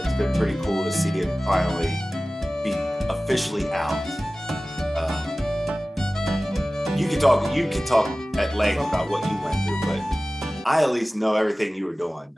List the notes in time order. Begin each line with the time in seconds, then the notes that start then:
0.04 C2 C3 E5
0.22 D5
0.34 E3 G3 C4 E4
0.49 C4 E4 C5
0.63 G2 E5
0.93 E3 G3 C4 E4
1.22 C2 C3 D5
1.40 E5
1.52 E3 G3 C4 E4
1.68 C4 E4 F#5
1.82 G2 B2 G5
2.00 F#5
2.12 C3 E5
2.28 E5
2.41 D2 D3 D5
2.71 D3 A3 D4 F#4
3.00 A1 A2
3.30 D3 A3 D4 F#4
3.59 D2 D3 D5
3.75 E5
3.89 D3 A3 D4 F#4 E5
4.05 D4 F#4 F#5
4.18 A1 A2 A5
4.35 F#5
4.49 D3 A3 D4 F#4
4.66 F#5
4.78 D2 D3 D5
4.95 F#5
5.08 D3 A3 D4 F#4 F#5
5.24 D4 F#4 E5
5.38 A1 B2 D5
5.67 A2 A3 D4
5.97 G1 G2 F#5
6.14 E5
6.26 D3 G3 B3 D4 G4
6.42 B3 G4 D5
6.52 D3 B4 D5
6.56 D2
6.72 D5
6.85 D3 G3 B3 D4 G4 B4
7.01 B3 G4 B4
7.15 G1 G2 D5
7.45 D3 G3 B3 D4 G4
7.62 B4
7.74 D2 B2 G4
8.05 C3 G3 B3 D4
8.33 D2 D3 E5
8.50 F#5
8.63 D3 A3 D4 F#4 F#5
8.80 D4 F#4 A5
8.93 A1 A2 B5
9.09 A5
9.22 D3 A3 D4 F#4 A5
9.39 A5
9.52 G1 G2 G5
9.68 B5
9.82 D3 G3 B3 D4 G4
9.97 B3 G4 A5
10.11 D2 D3 G5
10.41 D3 G3 B3 D4 G4
10.57 B3 G4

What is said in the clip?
It's been pretty cool to see it finally be officially out. Um, you could talk. You could talk at length about what you went through, but I at least know everything you were doing.